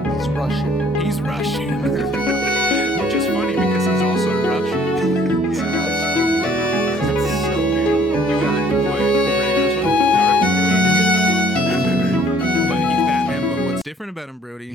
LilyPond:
<<
  \new Staff \with { instrumentName = "Violin" } { \time 3/4 \key fis \minor \tempo 4 = 105 gis16 b16 d'16 gis'16 d'16 b16 gis16 b16 d'16 gis'16 d'16 b16 | r8 fis''4. cis''4 | b'2 a'4 | r8 fis''4. d''4 |
cis''2 b'4 | cis''2 gis''4 | fis''2 e''4 | r8 fis''8 gis''4 cis''4 | }
  \new Staff \with { instrumentName = "Synth pluck" } { \time 3/4 \key fis \minor gis'16 b'16 gis''16 gis'16 r16 gis''16 gis'16 r16 gis''16 gis'16 b'16 gis''16 | cis'16 fis'16 b'16 cis'16 r16 b'16 cis'16 r16 b'16 cis'16 fis'16 b'16 | fis'16 a'16 e''16 fis'16 r16 e''16 fis'16 r16 e''16 fis'16 a'16 e''16 | e'16 gis'16 e''16 e'16 r16 e''16 e'16 r16 e''16 e'16 gis'16 e''16 |
gis'16 b'16 gis''16 gis'16 r16 gis''16 gis'16 r16 gis''16 gis'16 b'16 gis''16 | cis'16 fis'16 b'16 cis'16 r16 b'16 cis'16 r16 b'16 cis'16 fis'16 b'16 | fis'16 a'16 e''16 fis'16 r16 e''16 fis'16 r16 e''16 fis'16 a'16 e''16 | e'16 gis'16 e''16 e'16 r16 e''16 e'16 r16 e''16 e'16 gis'16 e''16 | }
  \new Staff \with { instrumentName = "Cello" } { \time 3/4 \key fis \minor d2~ d8 r8 | r4 fis'8 e'8 fis'8 e'8 | fis'4 gis'4 fis'8 e'8 | e'8 cis'8 d'8 e'8 fis'4 |
gis'8 fis'8 e'4 d'8 fis'8 | gis'4 fis'4 e'8 fis'8 | cis'8 a4. b4 | cis'8 b4. cis'4 | }
  \new Staff \with { instrumentName = "Felt piano" } { \time 3/4 \key fis \minor cis''4 b'4 r4 | r2. | r2. | r2. |
r2. | r2. | r2. | r2. | }
  \new Staff \with { instrumentName = "Felt piano" } { \clef bass \time 3/4 \key fis \minor \tuplet 3/2 { d,8 d8 gis8 gis'8 b'8 gis8 d8 gis8 d8 } | cis,8 gis8 b'8 gis'8 gis,8 gis8 | fis,8 fis8 a8 e'8 cis8 fis8 | e,8 gis8 b'8 e'8 b,8 gis8 |
d,8 gis8 b'8 gis'8 d8 gis8 | cis,8 gis8 b'8 fis'8 gis,8 gis8 | fis,8 fis8 a'8 e'8 cis8 fis8 | e,8 fis8 b'8 e'8 b,8 fis8 | }
>>